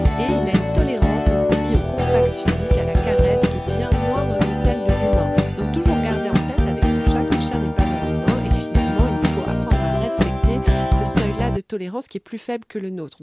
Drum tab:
HH |xxxxxxxx|xxxxxxxx|xxxxxxxx|xxxxxxxx|
SD |--o---o-|--o---o-|--o---o-|--o---o-|
BD |o--ooo-o|---ooo--|o--ooo--|o--ooo--|

HH |xxxxxxxx|xxxxxxxx|
SD |--o---o-|--o---o-|
BD |o--ooo--|o--ooo--|